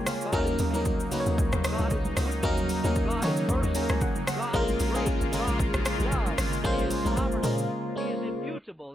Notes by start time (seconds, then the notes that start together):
Already playing: C#3 G#3 A#3 C#4 F4 G#4 A#4 C#5 G5 G#5
0.06 F5, cross-stick, open hi-hat, low conga, shaker
0.21 shaker
0.33 D#2 F#3 A#3 C#4 D#4 A#4, kick, shaker
0.47 high conga, shaker
0.59 D#2, open hi-hat, shaker
0.73 F#3 A#3 C#4 D#4 A#4, high conga, shaker
0.85 kick, shaker
1.00 C#2, shaker
1.11 F#3 A#3 C#4 D#4 B4, open hi-hat, low conga, shaker
1.20 C#5
1.26 D#2, shaker
1.38 C#2, kick, shaker
1.52 D#2, cross-stick, high conga, shaker
1.64 cross-stick, open hi-hat, shaker
1.78 C#2, high conga, shaker
1.90 kick, low conga, shaker
2.05 high conga, shaker
2.17 C#2, cross-stick, open hi-hat, low conga, shaker
2.31 shaker
2.43 D#2 F#3 A#3 C#4 D#4 A#4, kick, shaker
2.57 high conga, shaker
2.69 open hi-hat, shaker
2.84 D#2 F#3 A#3 C#4 D#4 A#4, high conga, shaker
2.96 kick, shaker
3.11 shaker
3.22 D#3 F#3 A#3 C#4 D#4 C#5, open hi-hat, low conga, shaker
3.37 shaker
3.49 D#2, kick, shaker
3.63 D#2, high conga, shaker
3.75 F#3 A#3 C#4 D#4 G#4 A#5, open hi-hat, shaker
3.83 A#4
3.89 C#2 G#5, cross-stick, high conga, shaker
4.01 F#5, kick, low conga, shaker
4.16 high conga, shaker
4.27 F#5, cross-stick, open hi-hat, low conga, shaker
4.42 shaker
4.53 A#1 C#3 G#3 A#3 C#4 F4 A#4, kick, shaker
4.68 high conga, shaker
4.80 A#1, open hi-hat, shaker
4.94 G#3 A#3 C#4 F4 G#4, high conga, shaker
5.06 kick, shaker
5.21 G#1, shaker
5.32 G#3 A#3 C#4 F4 A#4, open hi-hat, low conga, shaker
5.48 A#1, shaker
5.59 G#1, kick, shaker
5.74 A#1, cross-stick, high conga, shaker
5.85 cross-stick, open hi-hat, shaker
6.00 G#1, high conga, shaker
6.12 kick, low conga, shaker
6.26 high conga, shaker
6.38 G#1, cross-stick, open hi-hat, low conga, shaker
6.53 shaker
6.64 A#1 G#3 A#3 C#4 F4 C5, kick, shaker
6.79 high conga, shaker
6.91 open hi-hat, shaker
7.05 A#1 G#3 A#3 C#4 F4 A#4, high conga, shaker
7.17 kick, shaker
7.32 shaker
7.43 A#2 G#3 A#3 C#4 F4 A#4, open hi-hat, low conga, shaker
7.58 shaker
7.96 G#3 A#3 C#4 F4 C#5